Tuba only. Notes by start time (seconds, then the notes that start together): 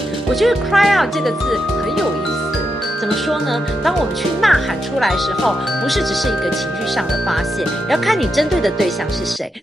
0.00 D2
0.27 D#2
0.55 D#2
0.84 D#2
1.12 D#3
1.41 D#2
1.69 D#2
1.98 D#2
2.26 D#2
2.54 D2
3.12 D2
3.40 D3
3.68 D2
3.97 D2
4.25 D2
4.53 C2
5.10 C2
5.39 C2
5.67 C3
5.95 C2
6.24 C2
6.52 C2
6.81 C2
7.09 A#1
7.38 A#1
7.66 A#1
7.95 A#2
8.23 A#1
8.51 A#1
8.80 A#1
9.09 A#1